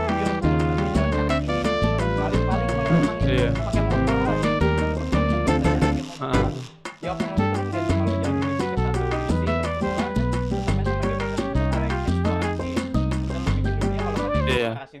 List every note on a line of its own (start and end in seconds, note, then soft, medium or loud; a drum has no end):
0.00 0.38 E2 medium
0.08 0.41 E3 medium
0.08 0.37 G3 medium
0.08 0.41 G4 medium
0.08 0.37 G4 medium
0.08 0.38 G5 medium
0.08 high bongo soft
0.08 high conga soft
0.08 high timbale medium
0.08 claves medium
0.08 maracas soft
0.25 high bongo medium
0.25 high conga medium
0.25 high timbale medium
0.25 short guiro medium
0.25 maracas medium
0.42 0.92 D#2 medium
0.42 0.95 C#3 medium
0.42 0.72 D#3 medium
0.42 0.72 D#4 medium
0.42 0.97 F4 medium
0.42 0.72 D#5 medium
0.42 high conga soft
0.42 short guiro medium
0.42 maracas soft
0.59 high bongo medium
0.59 high conga soft
0.59 high timbale medium
0.59 long guiro medium
0.59 maracas medium
0.77 1.06 G3 medium
0.77 1.07 G4 medium
0.77 1.07 G5 medium
0.77 high bongo soft
0.77 high conga soft
0.77 high timbale medium
0.77 claves medium
0.77 maracas soft
0.94 1.76 D2 medium
0.94 1.12 A#3 medium
0.94 1.14 C#5 medium
0.94 high bongo soft
0.94 low bongo medium
0.94 high conga medium
0.94 low timbale medium
0.94 short guiro medium
0.94 maracas medium
1.11 1.41 D3 medium
1.11 1.28 A3 medium
1.11 1.41 D4 medium
1.11 1.29 C5 medium
1.11 1.42 D5 medium
1.11 high bongo soft
1.11 high conga medium
1.11 high timbale medium
1.11 short guiro medium
1.11 maracas soft
1.29 1.37 C4 medium
1.29 1.38 E5 loud
1.29 high bongo medium
1.29 high conga soft
1.29 high timbale medium
1.29 long guiro medium
1.29 claves medium
1.29 maracas medium
1.47 1.76 F3 medium
1.47 1.64 B3 medium
1.47 1.76 F4 medium
1.47 1.64 D5 medium
1.47 1.76 F5 medium
1.47 high bongo soft
1.47 high conga soft
1.47 maracas soft
1.64 2.00 A3 medium
1.64 2.01 D5 loud
1.64 high bongo medium
1.64 high conga medium
1.64 high timbale medium
1.64 short guiro medium
1.64 claves medium
1.64 maracas medium
1.81 2.30 A1 medium
1.81 1.97 A3 medium
1.81 1.97 A4 medium
1.81 1.97 A5 medium
1.81 high conga medium
1.81 short guiro medium
1.81 maracas soft
1.98 2.14 F3 medium
1.98 2.29 G3 medium
1.98 2.15 F4 medium
1.98 2.29 B4 medium
1.98 2.14 F5 medium
1.98 high bongo medium
1.98 high conga soft
1.98 high timbale medium
1.98 long guiro medium
1.98 maracas medium
2.16 2.46 D4 medium
2.16 2.46 D5 medium
2.16 2.46 D6 medium
2.16 high bongo soft
2.16 high conga soft
2.16 maracas soft
2.30 2.35 G3 medium
2.30 2.53 A3 medium
2.30 2.35 B4 medium
2.30 2.53 C5 medium
2.30 high bongo soft
2.30 low bongo medium
2.30 high timbale medium
2.30 short guiro medium
2.34 3.15 A#1 medium
2.34 high conga soft
2.34 claves medium
2.34 maracas medium
2.51 2.67 F3 medium
2.51 3.29 A#3 medium
2.51 2.67 F4 medium
2.51 3.29 C#5 medium
2.51 2.67 F5 medium
2.51 high bongo soft
2.51 high conga medium
2.51 short guiro medium
2.51 maracas soft
2.68 2.84 C#3 medium
2.68 2.85 C#4 medium
2.68 2.85 C#5 medium
2.68 high bongo medium
2.68 high conga soft
2.68 high timbale medium
2.68 long guiro medium
2.68 maracas medium
2.85 3.16 F3 medium
2.85 3.16 F4 medium
2.85 high bongo soft
2.85 high conga soft
2.85 high timbale medium
2.85 claves medium
2.85 maracas soft
2.90 3.17 F5 medium
3.03 high bongo medium
3.03 high conga medium
3.03 high timbale medium
3.03 short guiro medium
3.03 maracas medium
3.20 3.69 A1 medium
3.20 3.50 C#3 medium
3.20 3.50 C#4 medium
3.20 3.51 C#5 medium
3.20 high conga soft
3.20 short guiro medium
3.20 maracas soft
3.37 high bongo medium
3.37 high conga soft
3.37 high timbale medium
3.37 long guiro medium
3.37 maracas medium
3.55 3.85 E3 medium
3.55 3.85 E4 medium
3.55 3.86 E5 medium
3.55 high bongo soft
3.55 high conga soft
3.55 high timbale medium
3.55 claves medium
3.55 maracas soft
3.73 4.54 G#1 medium
3.73 3.93 C#3 medium
3.73 3.93 E4 medium
3.73 high bongo soft
3.73 low bongo medium
3.73 high conga medium
3.73 short guiro medium
3.73 maracas medium
3.90 4.20 C3 medium
3.90 4.09 E3 medium
3.90 4.20 C4 medium
3.90 4.10 G4 medium
3.90 4.20 C5 medium
3.90 high bongo soft
3.90 high conga medium
3.90 high timbale medium
3.90 short guiro medium
3.90 maracas soft
4.07 4.28 G3 medium
4.07 4.28 A#4 medium
4.07 high bongo medium
4.07 high conga soft
4.07 high timbale medium
4.07 long guiro medium
4.07 claves medium
4.07 maracas medium
4.25 4.54 D#3 medium
4.25 4.43 G#3 medium
4.25 4.54 D#4 medium
4.25 4.43 C5 medium
4.25 4.55 D#5 medium
4.25 high bongo soft
4.25 high conga soft
4.25 maracas soft
4.42 4.59 A#3 medium
4.42 4.59 D5 loud
4.42 high bongo medium
4.42 high conga medium
4.42 high timbale medium
4.42 short guiro medium
4.42 claves medium
4.42 maracas medium
4.60 5.09 D#2 loud
4.60 4.92 G3 medium
4.60 4.75 G3 medium
4.60 4.75 G4 medium
4.60 4.93 A#4 loud
4.60 4.76 G5 medium
4.60 high conga medium
4.60 short guiro medium
4.60 maracas soft
4.78 4.93 D#3 medium
4.78 4.93 D#4 medium
4.78 4.94 D#5 medium
4.78 high bongo medium
4.78 high conga soft
4.78 high timbale medium
4.78 long guiro medium
4.78 maracas medium
4.95 5.24 C4 medium
4.95 5.24 C5 medium
4.95 5.25 C6 medium
4.95 high bongo soft
4.95 high conga soft
4.95 maracas soft
5.12 5.45 D2 medium
5.12 5.45 A#3 medium
5.12 5.45 D5 medium
5.12 high bongo soft
5.12 low bongo medium
5.12 high timbale medium
5.12 low timbale medium
5.12 short guiro medium
5.12 claves medium
5.12 maracas medium
5.29 5.45 F3 medium
5.29 5.46 F4 medium
5.29 5.45 F5 medium
5.29 high bongo soft
5.29 high conga medium
5.29 short guiro medium
5.29 maracas soft
5.47 5.60 D2 medium
5.47 5.56 F3 medium
5.47 5.59 C4 medium
5.47 5.59 D4 medium
5.47 5.59 F4 medium
5.47 5.56 A4 medium
5.47 low bongo loud
5.47 low conga loud
5.47 high timbale medium
5.47 long guiro medium
5.47 claves loud
5.47 maracas loud
5.64 5.77 D2 medium
5.64 5.73 F3 loud
5.64 5.76 C4 medium
5.64 5.76 D4 medium
5.64 5.76 F4 loud
5.64 5.73 A4 medium
5.64 low bongo medium
5.64 low conga loud
5.64 high timbale medium
5.64 long guiro loud
5.64 claves loud
5.64 maracas loud
5.81 5.95 D2 medium
5.81 5.91 F3 medium
5.81 5.93 C4 medium
5.81 5.93 D4 medium
5.81 5.93 F4 medium
5.81 5.90 A4 medium
5.81 low bongo loud
5.81 low conga medium
5.81 high timbale medium
5.81 long guiro loud
5.81 claves loud
5.81 maracas medium
6.33 6.46 G1 medium
6.33 6.42 G3 medium
6.33 6.45 D4 medium
6.33 6.45 F4 medium
6.33 6.45 G4 medium
6.33 6.42 B4 medium
6.33 low bongo medium
6.33 low conga medium
6.33 high timbale medium
6.33 long guiro medium
6.33 claves loud
6.33 maracas loud
6.85 high bongo medium
6.85 high conga soft
6.85 high timbale medium
6.85 long guiro medium
6.85 claves medium
6.85 maracas medium
7.03 7.32 E3 medium
7.03 7.32 E4 medium
7.03 7.32 E5 medium
7.03 high bongo soft
7.03 high conga soft
7.03 maracas soft
7.20 7.37 E4 medium
7.20 high bongo medium
7.20 high conga medium
7.20 high timbale medium
7.20 short guiro medium
7.20 claves medium
7.20 maracas medium
7.37 7.86 G2 medium
7.37 7.66 G3 medium
7.37 7.67 G4 medium
7.37 7.58 A4 medium
7.37 7.67 G5 medium
7.37 high conga medium
7.37 short guiro medium
7.37 maracas soft
7.54 7.72 G4 medium
7.54 high bongo medium
7.54 high conga soft
7.54 high timbale medium
7.54 long guiro medium
7.54 maracas medium
7.72 8.01 E3 medium
7.72 8.01 E4 medium
7.72 7.93 F4 medium
7.72 8.01 E5 medium
7.72 high bongo soft
7.72 high conga soft
7.72 maracas soft
7.89 8.71 F#2 medium
7.89 8.27 E4 medium
7.89 high bongo soft
7.89 low bongo medium
7.89 high conga soft
7.89 high timbale medium
7.89 low timbale medium
7.89 short guiro medium
7.89 claves medium
7.89 maracas medium
8.07 8.21 C#4 medium
8.07 8.22 C#5 medium
8.07 8.22 C#6 medium
8.07 high bongo soft
8.07 high conga medium
8.07 short guiro medium
8.07 maracas soft
8.24 8.53 C#3 medium
8.24 8.53 C#4 medium
8.24 8.44 G#4 medium
8.24 8.53 C#5 medium
8.24 high bongo medium
8.24 high conga soft
8.24 high timbale medium
8.24 long guiro medium
8.24 maracas medium
8.41 8.62 C#5 medium
8.41 high bongo soft
8.41 high conga soft
8.41 high timbale medium
8.41 claves medium
8.41 maracas soft
8.59 8.88 F#3 medium
8.59 8.88 F#4 medium
8.59 8.76 B4 medium
8.59 8.88 F#5 medium
8.59 high bongo medium
8.59 high conga medium
8.59 high timbale medium
8.59 short guiro medium
8.59 maracas medium
8.77 9.26 B1 medium
8.77 8.96 A4 medium
8.77 high conga soft
8.77 short guiro medium
8.77 maracas soft
8.94 9.09 F#3 medium
8.94 9.09 F#4 medium
8.94 9.32 G4 medium
8.94 9.09 F#5 medium
8.94 high bongo medium
8.94 high conga soft
8.94 high timbale medium
8.94 long guiro medium
8.94 maracas medium
9.11 9.40 D#4 medium
9.11 9.40 D#5 medium
9.11 9.41 D#6 medium
9.11 high bongo soft
9.11 high conga soft
9.11 high timbale medium
9.11 claves medium
9.11 maracas soft
9.29 10.11 E2 medium
9.29 9.46 B4 medium
9.29 high bongo soft
9.29 low bongo medium
9.29 high conga medium
9.29 low timbale medium
9.29 short guiro medium
9.29 maracas medium
9.46 9.75 B3 medium
9.46 9.75 B4 medium
9.46 9.67 E5 medium
9.46 9.75 B5 medium
9.46 high bongo soft
9.46 high conga medium
9.46 high timbale medium
9.46 short guiro medium
9.46 maracas soft
9.63 9.82 D5 medium
9.63 high bongo medium
9.63 high conga soft
9.63 high timbale medium
9.63 long guiro medium
9.63 claves medium
9.63 maracas medium
9.80 10.10 G3 medium
9.80 10.10 G4 medium
9.80 10.02 C5 medium
9.80 10.10 G5 medium
9.80 high bongo soft
9.80 high conga soft
9.80 maracas soft
9.98 10.52 B4 medium
9.98 high bongo medium
9.98 high conga medium
9.98 high timbale medium
9.98 short guiro medium
9.98 claves medium
9.98 maracas medium
10.15 10.65 B1 medium
10.15 10.45 B3 medium
10.15 10.45 B4 medium
10.15 10.45 B5 medium
10.15 high conga medium
10.15 short guiro medium
10.15 maracas soft
10.32 high bongo medium
10.32 high conga soft
10.32 high timbale medium
10.32 long guiro medium
10.32 maracas medium
10.50 10.79 G3 medium
10.50 10.80 G4 medium
10.50 10.80 G5 medium
10.50 high bongo soft
10.50 high conga soft
10.50 maracas soft
10.67 11.49 G1 medium
10.67 high bongo soft
10.67 low bongo medium
10.67 high conga soft
10.67 high timbale medium
10.67 low timbale medium
10.67 short guiro medium
10.67 claves medium
10.67 maracas medium
10.85 11.00 G4 medium
10.85 11.05 C5 medium
10.85 11.00 G5 medium
10.85 11.00 G6 medium
10.85 high bongo soft
10.85 high conga medium
10.85 short guiro medium
10.85 maracas soft
11.02 11.32 G3 medium
11.02 11.32 G4 medium
11.02 11.20 C#5 medium
11.02 11.32 G5 medium
11.02 high bongo medium
11.02 high conga soft
11.02 high timbale medium
11.02 long guiro medium
11.02 maracas medium
11.20 11.40 A#4 medium
11.20 high bongo soft
11.20 high conga soft
11.20 high timbale medium
11.20 claves medium
11.20 maracas soft
11.37 11.66 C#4 medium
11.37 11.55 G4 medium
11.37 11.67 C#5 medium
11.37 11.67 C#6 medium
11.37 high bongo medium
11.37 high conga medium
11.37 high timbale medium
11.37 short guiro medium
11.37 maracas medium
11.55 12.04 C2 medium
11.55 11.74 D#4 medium
11.55 high conga soft
11.55 short guiro medium
11.55 maracas soft
11.72 11.87 A#3 medium
11.72 11.89 E4 medium
11.72 11.87 A#4 medium
11.72 11.87 A#5 medium
11.72 high bongo medium
11.72 high conga soft
11.72 high timbale medium
11.72 long guiro medium
11.72 maracas medium
11.90 12.09 F4 medium
11.90 12.18 G4 medium
11.90 12.18 G5 medium
11.90 12.19 G6 medium
11.90 high bongo soft
11.90 high conga soft
11.90 high timbale medium
11.90 claves medium
11.90 maracas soft
12.07 12.89 F2 medium
12.07 12.27 G4 medium
12.07 high bongo soft
12.07 low bongo medium
12.07 high conga medium
12.07 short guiro medium
12.07 maracas medium
12.24 12.53 D#4 medium
12.24 12.43 A4 medium
12.24 12.53 D#5 medium
12.24 12.53 D#6 medium
12.24 high bongo soft
12.24 high conga medium
12.24 high timbale medium
12.24 short guiro medium
12.24 maracas soft
12.42 12.53 G#4 medium
12.42 high bongo medium
12.42 high conga soft
12.42 high timbale medium
12.42 long guiro medium
12.42 claves medium
12.42 maracas medium
12.59 12.88 C4 medium
12.59 12.88 C5 medium
12.59 12.88 C6 medium
12.59 high bongo soft
12.59 high conga soft
12.59 maracas soft
12.76 high bongo medium
12.76 high conga medium
12.76 high timbale medium
12.76 short guiro medium
12.76 claves medium
12.76 maracas medium
12.94 13.43 C2 medium
12.94 13.23 D#4 medium
12.94 13.23 D#5 medium
12.94 13.23 D#6 medium
12.94 high conga medium
12.94 short guiro medium
12.94 maracas soft
13.11 high bongo medium
13.11 high conga soft
13.11 high timbale medium
13.11 long guiro medium
13.11 maracas medium
13.29 13.58 C4 medium
13.29 13.58 C5 medium
13.29 13.59 C6 medium
13.29 high bongo soft
13.29 high conga soft
13.29 maracas soft
13.46 14.28 G1 medium
13.46 high bongo soft
13.46 low bongo medium
13.46 high conga soft
13.46 high timbale medium
13.46 low timbale medium
13.46 short guiro medium
13.46 claves medium
13.46 maracas medium
13.64 13.79 G4 medium
13.64 13.79 G5 medium
13.64 13.79 G6 medium
13.64 high bongo soft
13.64 high conga medium
13.64 short guiro medium
13.64 maracas soft
13.81 14.11 G3 medium
13.81 14.11 G4 medium
13.81 14.11 G5 medium
13.81 high bongo medium
13.81 high conga soft
13.81 high timbale medium
13.81 long guiro medium
13.81 maracas medium
13.99 14.18 G#4 medium
13.99 high bongo soft
13.99 high conga soft
13.99 high timbale medium
13.99 claves medium
13.99 maracas soft
14.16 14.46 D4 medium
14.16 14.30 B4 medium
14.16 14.46 D5 medium
14.16 14.47 D6 medium
14.16 high bongo medium
14.16 high conga soft
14.16 high timbale medium
14.16 short guiro medium
14.16 maracas medium
14.28 14.42 D5 loud
14.34 14.58 D2 medium
14.34 high conga soft
14.34 short guiro medium
14.34 maracas soft
14.41 14.54 C5 medium
14.51 14.58 B3 medium
14.51 14.58 B4 medium
14.51 14.58 B5 medium
14.51 high bongo medium
14.51 high conga soft
14.51 high timbale medium
14.51 long guiro medium
14.51 maracas medium